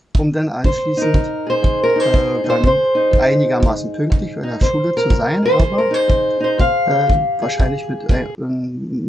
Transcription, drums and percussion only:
0.15 kick medium
0.64 kick medium
1.14 kick medium
1.64 kick medium
2.14 kick medium
2.64 kick medium
3.13 kick medium
3.63 kick medium
4.12 kick medium
4.61 kick medium
5.10 kick medium
5.60 kick medium
6.10 kick medium
6.59 kick medium
7.10 kick medium
7.60 kick medium
8.09 kick medium

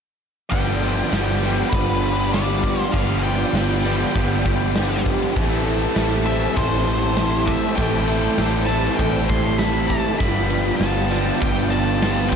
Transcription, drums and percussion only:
0.52 kick loud
0.52 crash medium
0.81 tambourine medium
0.81 crash medium
1.11 snare loud
1.11 tambourine medium
1.11 crash medium
1.42 tambourine medium
1.42 crash medium
1.72 kick loud
1.72 tambourine medium
1.72 crash medium
2.03 crash medium
2.33 snare loud
2.33 tambourine loud
2.33 crash medium
2.63 kick medium
2.63 tambourine medium
2.63 crash medium
2.93 kick loud
2.93 crash medium
3.24 tambourine medium
3.24 crash medium
3.55 snare loud
3.55 tambourine medium
3.55 crash medium
3.85 tambourine medium
3.85 crash medium
4.15 kick loud
4.15 tambourine medium
4.15 crash medium
4.46 kick medium
4.46 crash medium
4.75 snare loud
4.75 tambourine loud
4.75 crash medium
5.06 kick medium
5.06 tambourine medium
5.06 crash medium
5.36 kick loud
5.36 crash medium
5.67 tambourine medium
5.67 crash medium
5.96 snare loud
5.96 tambourine medium
5.96 crash medium
6.27 tambourine medium
6.27 crash medium
6.56 kick loud
6.56 tambourine medium
6.56 crash medium
6.87 crash medium
7.17 snare loud
7.17 tambourine medium
7.17 crash medium
7.47 kick medium
7.47 tambourine medium
7.47 crash medium
7.77 kick loud
7.77 tambourine soft
7.77 crash medium
8.07 tambourine medium
8.07 crash medium
8.38 snare loud
8.38 tambourine medium
8.38 crash medium
8.68 tambourine medium
8.68 crash medium
8.99 kick loud
8.99 tambourine medium
8.99 crash medium
9.29 kick medium
9.29 tambourine soft
9.29 crash medium
9.59 snare loud
9.59 tambourine medium
9.59 crash medium
9.89 kick medium
9.89 tambourine medium
9.89 crash medium
10.20 kick loud
10.20 crash medium
10.50 tambourine medium
10.50 crash medium
10.80 snare loud
10.80 tambourine medium
10.80 crash medium
11.11 tambourine medium
11.11 crash medium
11.41 kick loud
11.41 tambourine medium
11.41 crash medium
11.71 crash medium
12.02 snare loud
12.02 tambourine loud
12.02 crash medium
12.32 kick medium
12.32 tambourine medium
12.32 crash medium

